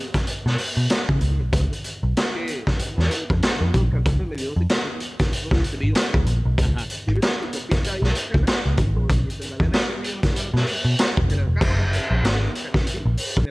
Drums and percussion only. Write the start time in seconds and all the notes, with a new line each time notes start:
0.14 kick, snare, closed hi-hat
0.27 closed hi-hat
0.47 snare
0.58 open hi-hat
0.90 snare, closed hi-hat
1.09 kick
1.21 closed hi-hat
1.53 kick, closed hi-hat
1.73 closed hi-hat
1.84 closed hi-hat
2.17 snare, closed hi-hat
2.47 closed hi-hat
2.67 kick, snare
2.79 closed hi-hat
3.00 snare
3.11 closed hi-hat
3.30 kick
3.42 snare, closed hi-hat
3.74 kick, closed hi-hat
4.06 kick, closed hi-hat
4.38 closed hi-hat
4.69 snare, closed hi-hat
5.00 closed hi-hat
5.19 kick, snare, closed hi-hat
5.33 closed hi-hat
5.51 kick, snare
5.64 closed hi-hat
5.95 snare, closed hi-hat
6.14 kick
6.26 closed hi-hat
6.58 kick, closed hi-hat
6.78 closed hi-hat
6.90 closed hi-hat
7.22 snare, closed hi-hat
7.53 closed hi-hat
7.71 kick, snare, closed hi-hat
7.84 closed hi-hat
8.04 snare
8.15 closed hi-hat
8.34 kick
8.47 snare, closed hi-hat
8.77 kick, closed hi-hat
9.10 kick, closed hi-hat
9.30 closed hi-hat
9.41 closed hi-hat
9.60 kick
9.73 snare, closed hi-hat
10.04 closed hi-hat
10.23 kick, snare, closed hi-hat
10.36 closed hi-hat
10.56 snare
10.66 open hi-hat
10.99 snare, closed hi-hat
11.17 kick
11.29 closed hi-hat
11.61 kick, crash
11.93 closed hi-hat
12.24 snare, closed hi-hat
12.55 closed hi-hat
12.74 kick, snare
12.87 closed hi-hat
13.17 open hi-hat
13.37 kick